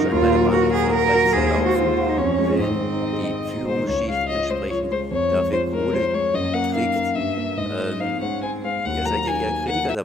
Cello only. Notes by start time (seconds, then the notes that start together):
Already playing: D#4
0.12 F4
0.53 F#4
0.73 G#4
0.94 A#4
1.33 G#4
1.66 F#4
1.76 F4
2.09 D#4
2.19 C#4
2.61 C4
4.30 F3
4.71 F3
5.53 G#3
5.93 G#3
6.34 A#3
7.17 A#3
7.58 G#3
8.00 A#3
8.21 C#4
8.44 C4
8.86 A#3